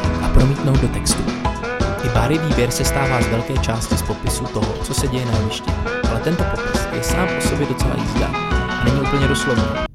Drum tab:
HH |----p-------p---|----p-------p---|----p-------p---|----p-------p---|
SD |ooo-o-o-o---o-o-|o-o-o-ooo-o-o-o-|o-ooo-o-o-ooo-o-|o-o-o-ooo-ooo-o-|
BD |o-------o-------|o---o---o---o---|o---o---o---o---|o---o---o---o---|

HH |----p-------p---|----p-------p---|----p-------p---|
SD |o-o-o-ooo-ooo-o-|o-o-o-o-o-ooo-o-|o-o-o-ooo-ooo-o-|
BD |o---o---o---o---|o---o---o---o---|o---o---o---o---|